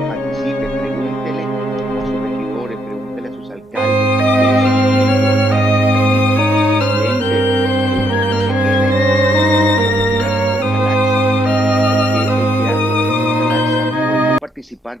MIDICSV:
0, 0, Header, 1, 5, 480
1, 0, Start_track
1, 0, Key_signature, -4, "major"
1, 0, Tempo, 896861
1, 90, Time_signature, 4, 2, 24, 8
1, 2011, Tempo, 870827
1, 3451, Tempo, 849858
1, 5851, Tempo, 823045
1, 8045, End_track
2, 0, Start_track
2, 0, Title_t, "Violin"
2, 0, Program_c, 0, 40
2, 0, Note_on_c, 0, 75, 69
2, 86, Note_on_c, 0, 73, 77
2, 94, Note_off_c, 0, 75, 0
2, 560, Note_on_c, 0, 72, 67
2, 568, Note_off_c, 0, 73, 0
2, 1765, Note_off_c, 0, 72, 0
2, 2012, Note_on_c, 0, 87, 122
2, 2501, Note_on_c, 0, 89, 117
2, 2509, Note_off_c, 0, 87, 0
2, 2984, Note_on_c, 0, 87, 127
2, 2993, Note_off_c, 0, 89, 0
2, 3698, Note_on_c, 0, 89, 108
2, 3706, Note_off_c, 0, 87, 0
2, 3928, Note_on_c, 0, 91, 98
2, 3936, Note_off_c, 0, 89, 0
2, 4442, Note_on_c, 0, 92, 102
2, 4451, Note_off_c, 0, 91, 0
2, 4497, Note_on_c, 0, 91, 100
2, 4506, Note_off_c, 0, 92, 0
2, 4552, Note_on_c, 0, 89, 103
2, 4561, Note_off_c, 0, 91, 0
2, 4599, Note_on_c, 0, 91, 88
2, 4608, Note_off_c, 0, 89, 0
2, 4654, Note_on_c, 0, 92, 101
2, 4663, Note_off_c, 0, 91, 0
2, 4890, Note_off_c, 0, 92, 0
2, 4893, Note_on_c, 0, 94, 127
2, 5611, Note_on_c, 0, 89, 108
2, 5619, Note_off_c, 0, 94, 0
2, 5851, Note_on_c, 0, 87, 110
2, 5860, Note_off_c, 0, 89, 0
2, 6337, Note_off_c, 0, 87, 0
2, 6341, Note_on_c, 0, 89, 116
2, 6820, Note_on_c, 0, 87, 127
2, 6828, Note_off_c, 0, 89, 0
2, 7533, Note_on_c, 0, 91, 104
2, 7542, Note_off_c, 0, 87, 0
2, 7778, Note_on_c, 0, 92, 86
2, 7787, Note_off_c, 0, 91, 0
2, 8045, Note_off_c, 0, 92, 0
2, 8045, End_track
3, 0, Start_track
3, 0, Title_t, "Viola"
3, 0, Program_c, 1, 41
3, 0, Note_on_c, 1, 58, 48
3, 82, Note_on_c, 1, 56, 64
3, 90, Note_off_c, 1, 58, 0
3, 1895, Note_off_c, 1, 56, 0
3, 2008, Note_on_c, 1, 72, 113
3, 2253, Note_on_c, 1, 75, 109
3, 2261, Note_off_c, 1, 72, 0
3, 2491, Note_off_c, 1, 75, 0
3, 2494, Note_on_c, 1, 72, 104
3, 2741, Note_on_c, 1, 73, 104
3, 2749, Note_off_c, 1, 72, 0
3, 2979, Note_on_c, 1, 75, 106
3, 2988, Note_off_c, 1, 73, 0
3, 3219, Note_on_c, 1, 72, 90
3, 3227, Note_off_c, 1, 75, 0
3, 3450, Note_on_c, 1, 73, 84
3, 3459, Note_off_c, 1, 72, 0
3, 3695, Note_on_c, 1, 72, 94
3, 3704, Note_off_c, 1, 73, 0
3, 3926, Note_off_c, 1, 72, 0
3, 3930, Note_on_c, 1, 70, 103
3, 4173, Note_on_c, 1, 72, 97
3, 4182, Note_off_c, 1, 70, 0
3, 4412, Note_off_c, 1, 72, 0
3, 4420, Note_on_c, 1, 70, 88
3, 4656, Note_on_c, 1, 72, 98
3, 4665, Note_off_c, 1, 70, 0
3, 5378, Note_on_c, 1, 70, 86
3, 5387, Note_off_c, 1, 72, 0
3, 5619, Note_on_c, 1, 73, 91
3, 5627, Note_off_c, 1, 70, 0
3, 5856, Note_on_c, 1, 72, 108
3, 5865, Note_off_c, 1, 73, 0
3, 6336, Note_on_c, 1, 75, 100
3, 6345, Note_off_c, 1, 72, 0
3, 6818, Note_off_c, 1, 75, 0
3, 6822, Note_on_c, 1, 72, 90
3, 7058, Note_on_c, 1, 70, 77
3, 7066, Note_off_c, 1, 72, 0
3, 7291, Note_on_c, 1, 72, 88
3, 7299, Note_off_c, 1, 70, 0
3, 7770, Note_off_c, 1, 72, 0
3, 7780, Note_on_c, 1, 75, 101
3, 8045, Note_off_c, 1, 75, 0
3, 8045, End_track
4, 0, Start_track
4, 0, Title_t, "Violin"
4, 0, Program_c, 2, 40
4, 0, Note_on_c, 2, 63, 58
4, 82, Note_off_c, 2, 63, 0
4, 85, Note_on_c, 2, 61, 72
4, 562, Note_on_c, 2, 60, 52
4, 570, Note_off_c, 2, 61, 0
4, 1766, Note_off_c, 2, 60, 0
4, 2003, Note_on_c, 2, 60, 95
4, 2951, Note_off_c, 2, 60, 0
4, 2972, Note_on_c, 2, 60, 79
4, 3460, Note_on_c, 2, 63, 90
4, 3468, Note_off_c, 2, 60, 0
4, 3698, Note_on_c, 2, 61, 77
4, 3706, Note_off_c, 2, 63, 0
4, 3932, Note_off_c, 2, 61, 0
4, 3935, Note_on_c, 2, 60, 78
4, 4422, Note_on_c, 2, 58, 83
4, 4430, Note_off_c, 2, 60, 0
4, 4650, Note_on_c, 2, 60, 77
4, 4659, Note_off_c, 2, 58, 0
4, 4896, Note_on_c, 2, 61, 78
4, 4904, Note_off_c, 2, 60, 0
4, 5132, Note_on_c, 2, 63, 83
4, 5140, Note_off_c, 2, 61, 0
4, 5372, Note_on_c, 2, 58, 75
4, 5380, Note_off_c, 2, 63, 0
4, 5841, Note_off_c, 2, 58, 0
4, 5844, Note_on_c, 2, 60, 83
4, 6795, Note_off_c, 2, 60, 0
4, 6826, Note_on_c, 2, 60, 79
4, 7053, Note_on_c, 2, 63, 71
4, 7062, Note_off_c, 2, 60, 0
4, 7769, Note_off_c, 2, 63, 0
4, 7778, Note_on_c, 2, 63, 83
4, 8045, Note_off_c, 2, 63, 0
4, 8045, End_track
5, 0, Start_track
5, 0, Title_t, "Cello"
5, 0, Program_c, 3, 42
5, 0, Note_on_c, 3, 49, 63
5, 87, Note_on_c, 3, 48, 55
5, 95, Note_off_c, 3, 49, 0
5, 1897, Note_off_c, 3, 48, 0
5, 2012, Note_on_c, 3, 44, 89
5, 3909, Note_off_c, 3, 44, 0
5, 3933, Note_on_c, 3, 43, 90
5, 5830, Note_off_c, 3, 43, 0
5, 5856, Note_on_c, 3, 44, 82
5, 7294, Note_on_c, 3, 46, 75
5, 7303, Note_off_c, 3, 44, 0
5, 7771, Note_on_c, 3, 48, 85
5, 7779, Note_off_c, 3, 46, 0
5, 8045, Note_off_c, 3, 48, 0
5, 8045, End_track
0, 0, End_of_file